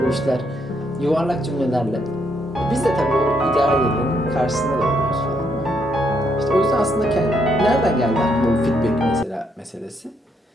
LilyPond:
\new Staff \with { instrumentName = "Grand piano" } { \time 4/4 \key des \major \tempo 4 = 106 << { des''2. r4 | \key cis \minor <cis'' gis''>8 <cis'' a''>16 <dis'' b''>16 <e'' cis'''>16 <dis'' b''>16 <fis'' dis'''>16 <e'' cis'''>16 <fis'' dis'''>4. <dis'' bis''>8 | <e'' cis'''>4. <cis'' a''>8 <cis'' gis''>4 <e'' cis'''>4 | <gis' dis''>8 <gis' e''>16 <a' fis''>16 <b' gis''>4 <cis'' ais''>4. <ais' g''>8 | } \\ { <des,, des,>4 <f aes f'>4 <des,, des,>4 <f aes f'>4 | cis,16 gis,16 cis'16 gis'16 e'16 cis'16 e'16 gis'16 gis,,16 dis,16 bis16 a'16 bis'16 a'16 bis'16 a'16 | cis,16 gis,16 cis'16 gis'16 e'16 cis'16 e'16 gis'16 cis,16 gis,16 cis'16 gis'16 e'16 cis'16 e'16 gis'16 | gis,,16 dis,16 b16 gis16 dis,16 gis16 dis,16 b16 dis,16 ais,16 cis'16 g'16 dis'16 cis'16 dis'16 g'16 | } >> }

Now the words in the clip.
Bu işler yuvarlak cümlelerle. E, biz de tabii o idare edilenin karşısında da oluyoruz falan ama işte o yüzden aslında nereden geldi aklıma bu feedback mesela meselesi?